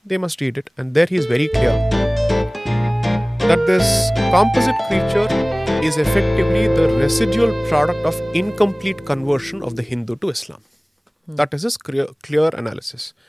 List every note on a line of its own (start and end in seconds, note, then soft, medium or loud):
1.17 1.55 A4 medium
1.53 2.43 A1 medium
1.53 1.74 E3 soft
1.53 1.75 G3 medium
1.53 1.75 C4 medium
1.53 1.75 E4 medium
1.53 1.75 A4 medium
1.53 1.89 E5 medium
1.91 2.02 E3 medium
1.91 2.02 G3 medium
1.91 2.02 C4 medium
1.91 2.02 E4 medium
1.91 2.02 A4 medium
1.91 2.16 D5 medium
2.16 2.30 C5 medium
2.29 2.39 E3 medium
2.29 2.39 G3 medium
2.29 2.40 C4 medium
2.29 2.40 E4 medium
2.29 2.40 A4 medium
2.29 2.36 A4 medium
2.55 3.24 G#4 medium
2.65 3.55 A#1 medium
2.65 2.86 F3 medium
2.65 2.86 G#3 medium
2.65 2.86 D4 medium
2.65 2.87 F4 medium
2.65 2.87 A#4 medium
3.03 3.14 F3 medium
3.03 3.14 G#3 medium
3.03 3.14 D4 medium
3.03 3.14 F4 medium
3.03 3.14 A#4 medium
3.40 3.51 F3 medium
3.40 3.51 G#3 medium
3.40 3.51 D4 medium
3.40 3.52 F4 loud
3.40 3.52 A#4 loud
3.40 3.80 A#4 medium
3.78 4.68 A1 medium
3.78 3.99 E3 medium
3.78 3.99 G3 medium
3.78 3.99 C4 medium
3.78 3.99 E4 medium
3.78 3.99 A4 medium
3.78 4.17 E5 medium
4.15 4.26 E3 medium
4.15 4.27 G3 medium
4.15 4.27 C4 medium
4.15 4.27 E4 medium
4.15 4.27 A4 medium
4.15 4.52 G5 medium
4.53 4.64 E3 medium
4.53 4.64 G3 medium
4.53 4.64 C4 medium
4.53 4.65 E4 medium
4.53 4.65 A4 medium
4.53 4.78 A5 medium
4.79 5.63 E5 medium
4.90 5.81 E1 medium
4.90 5.11 E3 medium
4.90 5.11 G3 medium
4.90 5.11 C4 medium
4.90 5.12 E4 medium
4.90 5.12 A4 medium
5.13 5.26 B4 medium
5.27 5.40 E3 medium
5.27 5.40 G3 medium
5.27 5.40 C4 medium
5.27 5.40 E4 medium
5.27 5.40 A4 medium
5.27 5.53 C5 medium
5.51 5.68 G4 medium
5.67 5.77 E3 medium
5.67 5.77 G3 medium
5.67 5.77 C4 medium
5.67 5.77 E4 medium
5.67 5.78 A4 medium
5.67 6.04 B4 medium
6.04 9.76 A1 medium
6.04 9.80 A2 medium
6.04 9.80 E3 medium
6.04 9.81 G3 medium
6.04 9.81 C4 medium
6.04 9.81 E4 medium
6.04 9.81 A4 medium
6.04 9.07 C5 medium
6.04 9.77 C5 medium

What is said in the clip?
They must read it, and there he is very clear that this composite creature is effectively the residual product of incomplete conversion of the Hindu to Islam. Hmm. That is his clear, clear analysis.